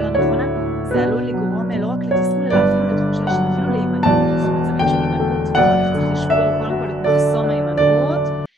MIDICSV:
0, 0, Header, 1, 2, 480
1, 0, Start_track
1, 0, Tempo, 775194
1, 1565, Time_signature, 4, 2, 24, 8
1, 2513, Tempo, 751880
1, 4433, Tempo, 723764
1, 5356, End_track
2, 0, Start_track
2, 0, Title_t, "Grand piano"
2, 0, Program_c, 0, 0
2, 0, Control_c, 0, 64, 127
2, 0, Note_on_c, 0, 38, 50
2, 0, Note_on_c, 0, 45, 42
2, 0, Note_on_c, 0, 69, 54
2, 0, Note_on_c, 0, 74, 65
2, 0, Note_on_c, 0, 76, 80
2, 90, Note_on_c, 0, 73, 65
2, 107, Note_off_c, 0, 74, 0
2, 112, Note_on_c, 0, 50, 42
2, 117, Note_on_c, 0, 64, 46
2, 118, Note_on_c, 0, 66, 45
2, 337, Note_off_c, 0, 45, 0
2, 346, Note_on_c, 0, 45, 41
2, 554, Note_off_c, 0, 38, 0
2, 559, Note_off_c, 0, 69, 0
2, 560, Note_off_c, 0, 64, 0
2, 560, Note_off_c, 0, 66, 0
2, 562, Note_on_c, 0, 71, 51
2, 567, Note_off_c, 0, 50, 0
2, 575, Note_off_c, 0, 45, 0
2, 583, Note_on_c, 0, 47, 54
2, 585, Note_off_c, 0, 73, 0
2, 585, Note_on_c, 0, 66, 35
2, 586, Note_on_c, 0, 62, 37
2, 588, Control_c, 0, 64, 0
2, 593, Note_off_c, 0, 76, 0
2, 703, Control_c, 0, 64, 127
2, 825, Note_on_c, 0, 54, 38
2, 1061, Note_off_c, 0, 47, 0
2, 1070, Note_on_c, 0, 47, 39
2, 1288, Note_off_c, 0, 71, 0
2, 1307, Note_on_c, 0, 73, 65
2, 1309, Note_off_c, 0, 54, 0
2, 1319, Note_on_c, 0, 54, 38
2, 1542, Note_off_c, 0, 66, 0
2, 1543, Note_off_c, 0, 62, 0
2, 1549, Note_off_c, 0, 47, 0
2, 1550, Note_on_c, 0, 74, 81
2, 1556, Note_off_c, 0, 54, 0
2, 1563, Note_on_c, 0, 31, 48
2, 1564, Note_off_c, 0, 73, 0
2, 1564, Note_on_c, 0, 43, 51
2, 1564, Note_on_c, 0, 71, 54
2, 1572, Control_c, 0, 64, 0
2, 1671, Control_c, 0, 64, 127
2, 1801, Note_on_c, 0, 50, 43
2, 2010, Note_off_c, 0, 74, 0
2, 2025, Note_on_c, 0, 78, 73
2, 2043, Note_on_c, 0, 54, 48
2, 2275, Note_on_c, 0, 59, 46
2, 2479, Note_off_c, 0, 78, 0
2, 2486, Note_off_c, 0, 31, 0
2, 2487, Note_off_c, 0, 43, 0
2, 2487, Note_off_c, 0, 71, 0
2, 2489, Note_off_c, 0, 50, 0
2, 2495, Note_on_c, 0, 81, 80
2, 2498, Note_off_c, 0, 54, 0
2, 2503, Note_off_c, 0, 59, 0
2, 2509, Note_on_c, 0, 74, 60
2, 2511, Note_on_c, 0, 28, 56
2, 2512, Note_on_c, 0, 40, 63
2, 2520, Control_c, 0, 64, 0
2, 2628, Control_c, 0, 64, 127
2, 2753, Note_on_c, 0, 47, 50
2, 2983, Note_on_c, 0, 79, 92
2, 2995, Note_on_c, 0, 50, 48
2, 2999, Note_off_c, 0, 81, 0
2, 3237, Note_on_c, 0, 57, 46
2, 3446, Note_off_c, 0, 74, 0
2, 3447, Note_off_c, 0, 28, 0
2, 3448, Note_off_c, 0, 40, 0
2, 3452, Note_off_c, 0, 47, 0
2, 3460, Note_off_c, 0, 50, 0
2, 3464, Note_on_c, 0, 78, 95
2, 3467, Note_off_c, 0, 57, 0
2, 3473, Note_on_c, 0, 74, 66
2, 3479, Note_on_c, 0, 30, 55
2, 3479, Note_on_c, 0, 42, 60
2, 3481, Control_c, 0, 64, 0
2, 3482, Note_off_c, 0, 79, 0
2, 3582, Control_c, 0, 64, 127
2, 3717, Note_on_c, 0, 50, 50
2, 3923, Note_off_c, 0, 78, 0
2, 3944, Note_on_c, 0, 76, 81
2, 3958, Note_on_c, 0, 62, 52
2, 4197, Note_on_c, 0, 66, 54
2, 4400, Note_off_c, 0, 76, 0
2, 4405, Note_off_c, 0, 74, 0
2, 4419, Note_on_c, 0, 74, 76
2, 4423, Note_off_c, 0, 50, 0
2, 4429, Note_on_c, 0, 69, 51
2, 4433, Note_on_c, 0, 50, 53
2, 4668, Note_off_c, 0, 62, 0
2, 4678, Note_on_c, 0, 62, 54
2, 4881, Note_off_c, 0, 74, 0
2, 4903, Note_on_c, 0, 74, 90
2, 4911, Note_off_c, 0, 50, 0
2, 4921, Note_on_c, 0, 50, 54
2, 5127, Note_off_c, 0, 66, 0
2, 5149, Note_off_c, 0, 62, 0
2, 5159, Note_on_c, 0, 62, 51
2, 5241, Note_off_c, 0, 74, 0
2, 5356, Note_off_c, 0, 30, 0
2, 5356, Note_off_c, 0, 42, 0
2, 5356, Note_off_c, 0, 50, 0
2, 5356, Note_off_c, 0, 62, 0
2, 5356, Note_off_c, 0, 69, 0
2, 5356, End_track
0, 0, End_of_file